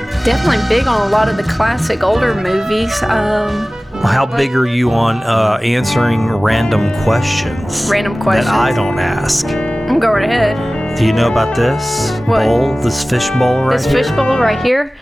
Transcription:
0.07 D5
0.27 C#2 C#3 G3 A3 E4 G5
1.19 C#2 C#3 G3 A3 E4
1.65 C#2 C#3
1.88 C2
1.95 B1
2.01 C2
2.06 C#2 D2
2.12 D2 D3 F#3 A3 F#4 D5
2.37 F#5
2.47 E5
2.90 D5
3.01 A1 A2 D3 F#3 A3 F#4
3.46 D2 D3
3.71 B4
3.92 G1 G2 D3 G3 B3 G4 A4
4.28 B4
4.64 D5
4.85 D2 D3 G3 B3 G4
5.33 G1 G2
5.79 G1 G2 D3 A3 A#3 D4
5.83 G4
6.49 D2 D3 A3 A#3 F4 G4
6.71 G1 G2 D#3 G3 C4 D#4 G4
6.94 G1 G2 D#3 G3 C4 G4
7.08 D4
7.42 G1 C4
7.47 F#1
7.53 G1
7.59 G#1 D3
7.64 A1 A2 A3 C4 F4
7.90 A#3
8.01 A3
8.32 A1 A2 D3 A3 C4 F4
8.43 C4
8.54 A#1 A#2 D3 F3 A#3 F4
8.58 D4
8.76 F1 F2 D3 F3 A#3 F4
9.42 A#1 A#2 D#3 A#3 D#4 D5
9.46 A#1 G4
10.13 A#1 A#2 D#3 A#3 C4 D4 G4
10.35 A1 A2 E3 A3 C#4 A4
10.56 E1 E2 E3 A3 C#4
10.60 E1 A4
10.73 D#4
11.05 E4
11.25 D2 D3 F#3 A3 D4 A4
11.52 G4
11.63 A4
11.97 A1 A2 F#3 A3 D4 A4
12.09 F#4
12.22 D4
12.42 D2 D3 F#3 A3 D4
12.46 A4
13.11 G1 G2 G3 A#3 D4 G4
13.16 A4
13.82 D2 D3 G3 A#3 D4 A4 A#4
14.06 A1 A2 G3 C#4 E4 G4 A4
14.27 E1 E2 G3 C#4 E4
14.31 A4
14.45 F#4

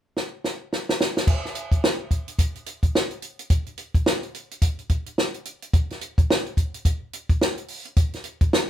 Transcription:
0.17 snare
0.44 snare
0.73 snare
0.89 snare
1.01 snare
1.17 snare
1.27 kick, crash
1.45 snare
1.55 closed hi-hat
1.72 kick, closed hi-hat
1.84 snare
2.11 kick, closed hi-hat
2.28 closed hi-hat
2.39 kick, closed hi-hat
2.56 closed hi-hat
2.66 closed hi-hat
2.83 kick, closed hi-hat
2.95 snare
3.11 closed hi-hat
3.22 closed hi-hat
3.39 closed hi-hat
3.50 kick, closed hi-hat
3.66 closed hi-hat
3.78 closed hi-hat
3.95 kick, closed hi-hat
4.06 snare
4.23 closed hi-hat
4.35 closed hi-hat
4.51 closed hi-hat
4.62 kick, closed hi-hat
4.79 closed hi-hat
4.89 kick, closed hi-hat
5.06 closed hi-hat
5.18 snare
5.34 closed hi-hat
5.45 closed hi-hat
5.62 closed hi-hat
5.73 kick, closed hi-hat
5.90 snare, closed hi-hat
6.01 closed hi-hat
6.18 kick, closed hi-hat
6.30 snare
6.46 closed hi-hat
6.57 kick, closed hi-hat
6.74 closed hi-hat
6.85 kick, closed hi-hat
7.13 closed hi-hat
7.29 kick, closed hi-hat
7.41 snare
7.58 closed hi-hat
7.68 open hi-hat
7.85 closed hi-hat
7.97 kick, closed hi-hat
8.13 snare, closed hi-hat
8.24 closed hi-hat
8.41 kick, closed hi-hat
8.53 snare

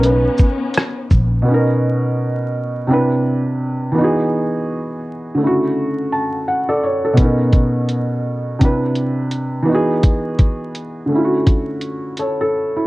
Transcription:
Already playing: B1 C#3 B3 C#4 D#4 B4
0.04 B4, closed hi-hat
0.38 kick, shaker
0.74 cross-stick, closed hi-hat
1.10 A#1, kick, shaker
1.42 B2 B3
1.48 C#4 D#4
1.54 A#4
2.87 C3 C4 D4
2.92 E4 B4
3.92 E3 B3
3.98 D#4 F#4
4.04 G#4
5.34 D3 A3
5.41 C#3 E4
5.47 F#4
6.12 A5
6.48 F#5
6.69 A4 D5
6.84 C#5
7.05 A4
7.13 B2 B3
7.18 C#4, kick, closed hi-hat
7.22 D#4 A#4
7.53 kick, closed hi-hat
7.89 closed hi-hat
8.59 C3 C4 D4, kick, closed hi-hat
8.63 E4 B4
8.95 closed hi-hat
9.31 closed hi-hat
9.63 E3 B3
9.69 D#4 F#4
9.75 G#4
10.03 kick, closed hi-hat
10.39 kick, closed hi-hat
10.75 closed hi-hat
11.06 D3 A3
11.12 C#4 E4
11.18 F4
11.24 F#4
11.46 kick, closed hi-hat
11.81 closed hi-hat
12.17 A4 C#5, closed hi-hat
12.41 A4
12.76 E4

